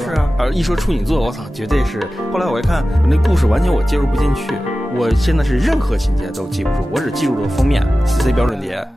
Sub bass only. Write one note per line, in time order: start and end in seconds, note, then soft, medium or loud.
0.16 0.48 F1 medium
0.47 1.06 D1 medium
1.09 1.24 D1 medium
1.71 1.86 G1 medium
2.63 2.91 D1 medium
2.94 3.54 D2 medium
3.56 4.16 G1 loud
4.18 4.33 G1 medium
5.11 5.43 A#1 medium
5.42 6.01 G1 medium
6.03 6.19 G1 medium
6.65 6.81 D1 medium
7.58 7.86 A1 medium
7.89 8.48 A1 medium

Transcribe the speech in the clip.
是啊，而一说处女座，我操，绝对是。后来我一看，我那故事完全我接入不进去。我现在是任何情节都记不住，我只记住了封面 CC 标准碟。